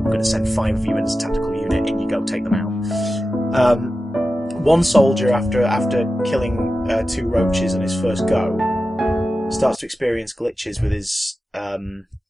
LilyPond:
\new Staff \with { instrumentName = "Grand piano" } { \time 3/4 \key e \mixolydian \tempo 4 = 74 << { cis''4. a'4 r8 | r8 e''4. d''4 | cis''4. b'4 r8 | cis''4. a''8 gis''4 | } \\ { a,4 <cis' e' e''>4 <cis' e' e''>4 | gis,4 <b e' e''>4 <b e' e''>4 | gis,4 <b e' e''>4 <b e' e''>4 | fis,4 <a fis' e''>4 <a fis' e''>4 | } >> }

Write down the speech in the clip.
We're going to send five of you in as a tactical unit, and you go take them out. Um, one soldier after after killing uh, two roaches on his first go starts to experience glitches with his um,